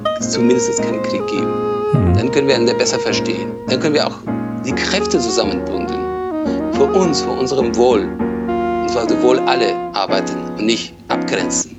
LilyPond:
<<
  \new Staff \with { instrumentName = "Alto saxophone" } { \time 4/4 \key bes \minor \tempo 4 = 103 ees''8 bes'4 c''8 aes'4. f'16 bes'16~ | bes'2~ bes'8. r4 r16 | \key ees \minor r8 aes'16 f'16 ges'16 bes16 des'16 f'16 ges'8. ees'16 des'16 ees'16 f'16 aes'16 | ges'4 r4. f'4 ees'8 |
f'4 r2. | }
  \new Staff \with { instrumentName = "Grand piano" } { \time 4/4 \key bes \minor r16 <bes, aes c' ees' f' c''>8. r16 <bes, aes c' ees' f' ees''>8. r16 <bes, aes c' ees' f' c''>8. r16 <bes, aes c' ees' f' ees''>8. | r16 <bes, aes des' ees' f' c''>8. r16 <bes, aes des' ees' f' c''>8. r16 <bes, aes des' ees' f' bes'>8. r16 <bes, aes des' ees' f' aes'>8. | \key ees \minor <ees, ges bes des' f' aes'>8. r8 <ees, ges bes des' f' bes'>4~ <ees, ges bes des' f' bes'>16 r8 <ees, ges bes des' f' bes'>16 r16 <ees, ges bes des' f' aes'>16 r16 | <ees, ges bes des' bes' f''>8. r16 <ees, ges bes des' f' bes'>16 r16 <ees, ges bes des' f' bes'>16 r16 <ees, ges bes des' f' bes'>4~ <ees, ges bes des' f' bes'>16 r16 <f ces' des' ees' aes'>8~ |
<f ces' des' ees' aes'>4 r16 <f ces' des' ees' aes'>4~ <f ces' des' ees' aes'>16 r8 <f ces' des' ees' f'>16 r16 <f ces' des' ees' ces''>16 r16 | }
>>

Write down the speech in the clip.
zumindest keinen Krieg geben. Mhm. Dann können wir einander besser verstehen. Dann können wir auch die Kräfte zusammenbündeln. Für uns, für unserem Wohl und zwar sowohl alle arbeiten und nicht abgrenzen.